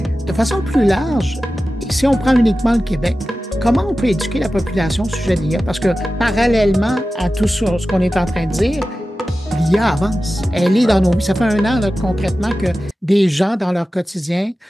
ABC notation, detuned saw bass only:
X:1
M:4/4
L:1/16
Q:"Swing 16ths" 1/4=130
K:C#dor
V:1 name="Detuned saw bass" clef=bass
C,,6 G,,,2 C,,4 E,,2 G,,, z | G,,,6 D,,,4 C,, z3 G,,,2- | G,,,6 D,,,2 G,,,8 | G,,,6 D,,,4 C,, z3 G,,,2- |
G,,,6 D,,,2 G,,,4 z4 | C,,6 G,,,4 F,, z3 C,,2- | C,,6 G,,,2 C,,8 |]